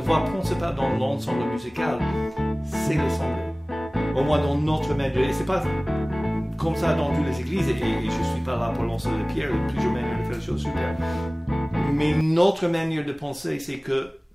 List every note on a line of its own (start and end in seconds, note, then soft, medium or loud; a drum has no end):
0.06 0.28 A1 medium
0.06 0.20 E3 medium
0.06 0.20 B3 medium
0.06 0.20 C#4 medium
0.06 0.19 A4 medium
0.20 0.34 B3 soft
0.20 0.34 C#4 medium
0.20 0.33 A4 medium
0.44 0.88 A1 medium
0.44 0.59 C#4 medium
0.44 0.58 A4 medium
0.48 0.60 B3 soft
0.80 0.95 E3 medium
0.80 0.95 B3 medium
0.80 0.96 C#4 medium
0.80 0.96 A4 medium
0.92 1.85 A2 medium
1.27 1.40 E3 medium
1.27 1.41 B3 medium
1.27 1.42 C#4 medium
1.27 1.40 A4 medium
1.41 1.56 B3 soft
1.41 1.55 C#4 medium
1.41 1.55 A4 medium
1.76 1.91 E3 medium
1.76 1.92 B3 medium
1.76 1.92 A4 medium
1.99 2.22 D2 medium
1.99 2.13 F#3 medium
1.99 2.13 A3 medium
1.99 2.12 E4 medium
1.99 2.12 A4 medium
2.13 2.28 A3 soft
2.13 2.27 E4 soft
2.13 2.27 A4 medium
2.37 2.82 D2 medium
2.37 2.52 A3 soft
2.37 2.52 E4 medium
2.37 2.51 A4 medium
2.72 2.88 F#3 medium
2.72 2.88 A3 medium
2.72 2.89 E4 medium
2.72 2.89 A4 medium
2.86 2.96 D3 medium
2.97 3.90 E2 loud
2.97 3.12 B3 medium
2.97 3.13 E4 medium
2.97 3.13 A4 medium
3.20 3.34 B3 medium
3.20 3.34 E4 medium
3.20 3.33 A4 medium
3.34 3.49 E4 soft
3.34 3.48 A4 medium
3.69 3.84 B3 medium
3.69 3.85 E4 medium
3.69 3.86 A4 medium
3.93 4.28 A1 medium
3.93 4.09 E3 medium
3.93 4.10 B3 medium
3.93 4.10 C#4 medium
3.93 4.10 A4 medium
4.16 4.30 E3 medium
4.16 4.31 B3 medium
4.16 4.31 C#4 medium
4.16 4.30 A4 medium
4.31 4.64 E2 medium
4.31 4.46 B3 soft
4.31 4.46 C#4 medium
4.31 4.45 A4 medium
4.66 4.89 A1 medium
4.80 4.94 B3 soft
4.80 4.94 C#4 soft
4.80 4.94 A4 medium
4.90 5.13 A1 medium
5.14 5.59 A1 medium
5.14 5.28 E3 medium
5.14 5.29 B3 medium
5.14 5.28 C#4 medium
5.14 5.27 A4 medium
5.28 5.43 B3 soft
5.28 5.42 C#4 medium
5.28 5.42 A4 medium
5.63 5.86 F#1 medium
5.63 5.79 E3 medium
5.63 5.79 B3 medium
5.63 5.80 C#4 medium
5.63 5.80 A4 medium
5.87 6.22 D2 medium
5.87 6.03 F#3 medium
5.87 6.03 A3 medium
5.87 6.03 E4 medium
5.87 muted clean electric guitar stroke medium
6.10 6.24 F#3 medium
6.10 6.25 A3 medium
6.10 6.24 E4 medium
6.10 6.22 A4 medium
6.24 6.58 A1 medium
6.24 6.39 A3 soft
6.24 6.39 E4 medium
6.24 6.38 A4 medium
6.61 6.83 D2 medium
6.72 6.84 A3 soft
6.72 6.84 E4 soft
6.72 6.84 A4 soft
6.83 7.08 E2 medium
6.83 6.99 E3 medium
6.83 7.00 B3 medium
6.83 7.00 E4 medium
6.83 7.00 A4 medium
7.07 7.54 E2 medium
7.07 7.21 E3 medium
7.07 7.22 B3 medium
7.07 7.21 E4 medium
7.07 7.19 A4 medium
7.20 7.37 B3 soft
7.20 7.36 E4 medium
7.20 7.35 A4 medium
7.56 7.81 C#2 medium
7.56 7.72 E3 medium
7.56 7.73 B3 medium
7.56 7.74 E4 medium
7.56 muted clean electric guitar stroke medium
7.81 8.17 A1 medium
7.81 7.97 E3 medium
7.81 7.97 B3 medium
7.81 7.98 C#4 medium
7.81 7.98 A4 medium
8.05 8.19 E3 medium
8.05 8.20 B3 medium
8.05 8.20 C#4 medium
8.05 8.18 A4 medium
8.19 8.53 E2 medium
8.19 8.34 B3 soft
8.19 8.34 C#4 medium
8.19 8.33 A4 medium
8.56 8.77 A1 medium
8.69 8.83 B3 soft
8.69 8.83 C#4 medium
8.69 8.82 A4 soft
8.79 9.02 A1 medium
9.03 9.48 A1 medium
9.03 9.17 E3 medium
9.03 9.17 B3 medium
9.03 9.17 C#4 medium
9.03 9.16 A4 medium
9.17 9.32 B3 soft
9.17 9.31 C#4 soft
9.17 9.30 A4 medium
9.51 9.75 C#2 medium
9.51 9.67 E3 medium
9.51 9.67 B3 medium
9.51 9.68 C#4 medium
9.51 9.68 A4 medium
9.76 10.11 D2 medium
9.76 9.92 F#3 medium
9.76 9.92 A3 medium
9.76 9.92 E4 medium
9.76 9.93 A4 medium
10.01 10.14 F#3 medium
10.01 10.14 A3 medium
10.01 10.15 E4 medium
10.01 10.13 A4 medium
10.14 10.47 A1 medium
10.14 10.29 A3 soft
10.14 10.28 A4 medium
10.50 10.72 D2 medium
10.65 10.75 A3 soft
10.65 10.75 E4 soft
10.65 10.75 A4 medium
10.74 10.96 E2 medium
10.74 10.89 E3 medium
10.74 10.90 B3 medium
10.74 10.90 E4 medium
10.74 10.91 A4 medium
10.98 11.43 E2 medium
10.98 11.12 E3 medium
10.98 11.13 B3 medium
10.98 11.13 E4 medium
11.03 11.12 A4 medium
11.13 11.27 B3 soft
11.13 11.27 E4 medium
11.13 11.26 A4 soft
11.47 11.69 C#2 medium
11.47 11.63 E3 medium
11.47 11.64 B3 medium
11.51 11.64 E4 medium
11.51 11.65 A4 medium
11.71 12.05 A1 medium
11.71 11.88 E3 medium
11.71 11.88 B3 medium
11.71 11.88 C#4 medium
11.76 11.89 A4 medium
11.97 12.09 E3 medium
11.97 12.10 C#4 medium
11.97 12.08 A4 medium
12.09 12.21 E2 medium
12.09 12.21 B3 soft
12.09 12.21 C#4 medium
12.09 12.21 A4 medium